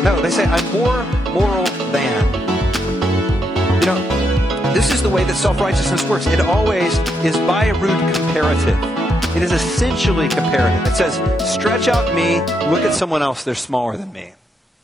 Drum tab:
CP |----x-------x---|----x-------x---|----x-------x---|----x-------x---|
SD |----o-------o---|----o-------o---|----o-------o---|----o-------o---|
BD |o--o--o-o-o-----|o--o----o-------|o--o--o-o-o-----|o--o----o-------|

CP |----x-------x---|----------------|
SD |----o-------o---|o---o---o---o---|
BD |o--o--o-o-o-----|o--o----o-------|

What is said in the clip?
No, they say, I'm more moral than. You know, this is the way that self righteousness works. It always is by root comparative. It is essentially comparative. It says, stretch out me, look at someone else, they're smaller than me.